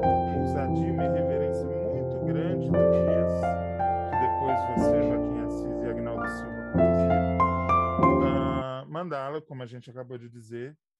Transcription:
0.03 F2 G5
0.36 C3
0.68 E3
0.98 C4 F5
1.32 A4
1.62 C4
1.93 C3
2.22 E3
2.49 C3
2.69 F2 F3 C4
2.74 G4 A4 D5
3.08 D#5
3.43 F5
3.79 G5
4.13 A5
4.48 F5
4.76 A#1 F3 D4
4.80 F4 A4 D5
6.15 F5 D6
6.21 F6 A6
6.74 F2 F3 C4
6.78 F4 A4 E5
7.10 F5
7.40 C6
7.69 D6
7.98 D#2 F3 C#4 F4
8.03 G4 C6

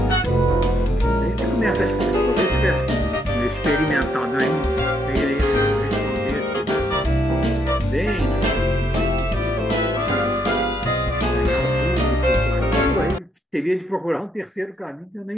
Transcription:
Already playing: G#1 F#3 G#3 B3 D#4 F#4 G#4 A#4
0.10 F#4 A4 D#5 F#5, ride
0.24 F1 F3 A3 D#4 F#4 B4, ride
0.28 F#4
0.48 F#3 A3 C4 D#4 F4, kick
0.62 F3 A3 D#4 F#4, cross-stick, hi-hat pedal, ride
0.86 F#3 C4 D#4 A4, ride
0.99 A#1 A#2 E3 G#3 C#4 E4 A#4, ride
1.38 A#2 E3 G#3 A#3 C4 C#4 E4, hi-hat pedal, ride
1.61 G3 D4 F4 B4
1.74 G1 G2 F3 B3 D4, ride
1.99 F3 G3 B3 D4 F4, snare
2.12 G2 F3 B3 D4 G#4, hi-hat pedal
2.36 A#3 D#4 G4 A#4 C5 D5 D#5, muted upright bass stroke, snare, ride
2.50 C2 C3 D#3 A#3 C4 D4 G4
2.88 C3 D#3 A#3 D4 G4 D#5, snare, hi-hat pedal, ride
3.01 D2
3.13 C#2 A#3 D4 G4 D#5
3.25 G1 C3 D#3 A#3 D4 D#4 G4 D5, ride
3.52 A#3 D#4 G4 C5
3.64 C3 D#3 G3 A#3 D4 D#4 A#4 C5 D5 G5, snare, hi-hat pedal, ride
3.87 F3 A#3 C4 C#4 F4, muted upright bass stroke, ride
4.01 D#2 D#3 F3 A#3 C#4 G4 C5, ride
4.39 D#3 F3 A#3 C4 C#4 G4 C5, snare, hi-hat pedal, ride
4.63 D2, ride
4.77 A#1 D#3 C#4 G4 C5 C#5 F5, ride
5.15 D#2 D#3 G3 A#3 C#4 F4 G4 C5, snare, hi-hat pedal, ride
5.39 D#3 A#3 C4 G#4, kick, crash
5.53 G#1 G#3 A#3 C4 D#4 G4 G#4 A#4 C5 G5
5.91 G#3 A#3 C4 D#4 G4 A#4 C5, snare, hi-hat pedal, ride
6.15 G1, ride
6.29 D#2 G3 G#3 C4 D#4 G4 A#4, ride
6.54 D#3 A#3 C4 G#4
6.67 D#3 G#3 A#3 C4 G4 A#4, snare, hi-hat pedal, ride
6.79 G2
6.91 C#2 E4 A#4 C5 D5
7.04 C2 C3 E3 G3 A#3 D4 E4, ride
7.29 E3 A#3 C4 D4 G4
7.43 C3 E3 A#3 D4, snare, hi-hat pedal, ride
7.66 E4 A#4 C5 D5, ride
7.80 G1 C3 E3 A#3 D4, ride
8.05 G3 A#3 D4 F4
8.18 G1 C3 E3 A#3 C4 D4 G4, hi-hat pedal
8.42 A3 E4 F4 G4 A4 C5, snare, ride
8.55 F1 F3 A3 E4 G4
8.94 F3 A3 C4 E4 G4 A4 E5, snare, hi-hat pedal, ride
9.18 ride
9.31 A1 F3 A3 B3 E4 G4 D5, ride
9.57 F3 A3 C4 E4 G4 A4 C5
9.69 F3 G3 A3 C4 E4 F4 G4 A4 B4 E5, snare, hi-hat pedal, ride
9.96 B3 F4 G#4 D5
10.07 G1 F3 G3 G#3 B3 D4 F4 G4 G#4 B4 F5, ride
10.45 F3 G3 G#3 B3 D4 F4 G4 G#4 B4 F5, snare, hi-hat pedal, ride
10.49 F5
10.83 B1 G3 B3 C4 F4 G#4 D#5, ride
11.07 B3 F4 G#4 D5, kick
11.20 F3 G3 B3 D4 F4 G#4, snare, hi-hat pedal, ride
11.45 A#3 D#4 G4 C5, kick, crash
11.58 C2 C3 D#3 A#3 D4
11.96 C3 D#3 A#3 D4 G4 D#5, snare, hi-hat pedal, ride
12.23 G3 C#4 F4 C5
12.34 A1 A2 G3 C#4 F4, ride
12.58 F3 G3 A3 C4 C#4 D#4 G4 A#4
12.71 A2 G3 C#4 F4 G4 A4 C#5, snare, hi-hat pedal, ride
12.85 C2
12.96 C#2 F3 G#3 C4 C#4 D4 G4
13.10 D2 D3 G#3 C4 D4 F4, ride

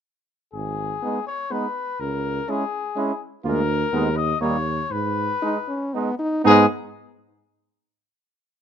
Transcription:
0.53 G#1 G#4
1.02 G#3 B3 D#4
1.26 C#5
1.50 G#3 B3 D#4 B4
2.00 C#2 A#4
2.48 G#3 C#4 E4 G#4
2.95 G#3 C#4 E4
3.44 D2 G#3 A#3 F4 A#4
3.92 D#2 G#3 B3 D#4
4.17 D#5
4.41 D#2 G3 A#3 D#4 C#5
4.91 G#2 B4
5.42 G#3 D#4
5.68 C#4
5.94 G#3 B3 D#4
6.19 D#4
6.44 G#2 G#3 B3 D#4 G#4

